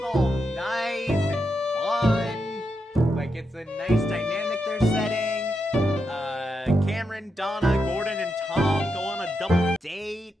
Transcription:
Already playing: B4
0.14 C2 C3 E3 G3 E4 C5
1.08 G1 G2 C3 E3 G3 E4 E5
1.33 D5
2.03 A1 A2 C#3 G3 A3 E4 C#5
2.27 A4
2.96 E1 E2 C#3 G3 A3 E4
3.68 C#5
3.89 A1 A2 D3 A3 C4 F#4 D5
4.81 A1 A2 D3 A3 C4 F#4 F#5
5.04 E5
5.74 G1 G2 E3 G3 C4 G4 D5
5.96 C5
6.67 G1 G2 D3 G3 B3 G4
7.38 D5
7.62 C2 C3 E3 G3 C4 E4 G4 E5
8.56 G1 G2 E3 G3 C4 E4 G4 G5
8.80 F5
9.26 E5
9.49 F2 F3 A3 C4 F4 A4 G5

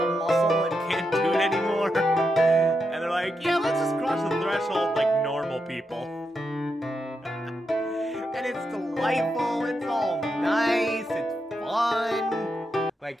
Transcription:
Already playing: F3 B4 D5
0.29 E3 C5 E5
0.50 B4 D5
0.71 F3 A4 C5
0.93 F4 A4
1.12 G3 G4 B4
1.33 E4 G4
1.52 F3 F4 A4
1.95 E3 G4 B4
2.16 E4 G4
2.36 E3 B3 E4
2.80 G#3
3.23 F3
3.45 D4 F4
3.64 D3 E4 G4
4.07 E3 E4 G#4
4.31 F4 A4
4.52 G#3 G#4 B4
4.75 E4 G#4
4.96 A3 E4 A4
5.43 F3
5.90 E3
6.36 D3
6.82 C3
7.25 B2 F4
7.69 A3 E4
8.14 G3
8.34 C4
8.54 F3 D4
8.96 E3 C4
9.18 E4
9.39 F3 D4
9.60 B3
9.81 G3 C4
10.02 E4
10.23 G#3 D4
10.45 E4
10.66 A3 F4
10.87 D4
11.10 B3 E4
11.51 G#3
11.91 A3 A4
12.11 G4
12.32 E3 A4
12.74 E3 G4

